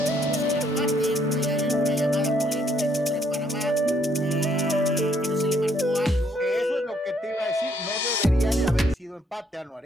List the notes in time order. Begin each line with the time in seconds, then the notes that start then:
Already playing: D3 A3 B3 D4 A4 C#5, downlifter
0.06 E5, shaker
0.22 shaker
0.34 D5, shaker
0.50 shaker
0.61 A4, shaker
0.77 shaker
0.88 shaker
1.04 shaker
1.16 shaker
1.32 shaker
1.43 D5, shaker
1.59 shaker
1.67 B3 D4, shaker
1.72 A4 E5
1.86 shaker
1.97 D5, shaker
2.13 shaker
2.24 E5, shaker
2.40 shaker
2.52 shaker
2.68 shaker
2.79 D5, shaker
2.95 shaker
3.06 shaker
3.22 shaker
3.34 shaker
3.50 shaker
3.61 D5, shaker
3.77 shaker
3.85 D3 G3 B3 E4, shaker
3.90 G4 D5
4.04 shaker
4.15 D5, shaker
4.31 shaker
4.43 E5, shaker
4.59 shaker
4.70 D5, shaker
4.86 shaker
4.97 A4, shaker
5.13 shaker
5.24 shaker
5.40 shaker
5.52 shaker
5.68 shaker
5.75 D5
5.79 B4, shaker
5.95 shaker
6.07 kick, snare
6.35 B4
6.90 D5
7.16 E5, reverse cymbal
8.23 B1 D3 A3 B3 D4 F#4 A4 C#5, kick, shaker
8.40 shaker
8.52 open hi-hat, shaker
8.67 A1, cross-stick, shaker
8.79 kick, clap, shaker